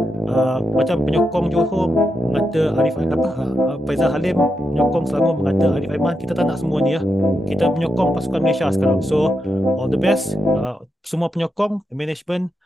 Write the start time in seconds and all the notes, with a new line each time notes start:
Already playing: A1
0.14 A1
0.34 C4 E4
0.54 A1
0.73 C4 E4
0.93 D2
1.14 A3 F4
1.34 D2
1.54 A3 F4
1.74 E2
1.95 G#3 E4
2.15 B1
2.35 G#3 E4
2.55 A1
2.76 C4 E4
2.97 E2
3.16 C4 E4
3.37 C2
3.57 C4 E4
3.77 D2
3.98 C4 E4
4.17 G1
4.37 B3 D4
4.58 D2
4.77 B3 D4
4.98 C2
5.17 C4 E4
5.38 G2
5.58 C4 E4
5.78 G1
5.99 B3 D4
6.19 B1
6.39 B3 D4
6.59 C2
6.79 C4 E4
7.00 G2
7.21 C4 E4
7.41 G1
7.61 B3 D4
7.83 B1
8.01 B3 D4
8.22 C2
8.42 C4 E4
8.63 G2
8.83 C4 E4
9.05 C2
9.23 C4 E4
9.45 G2
9.64 C4 E4
9.84 C2
10.05 C4 E4
10.25 G#1
10.45 C4 E4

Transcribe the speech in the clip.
Uh, macam penyokong Johor mengata Arif apa uh, Faizal Halim penyokong Selangor mengata Arif Aiman kita tak nak semua ni ya. Kita menyokong pasukan Malaysia sekarang. So all the best uh, semua penyokong management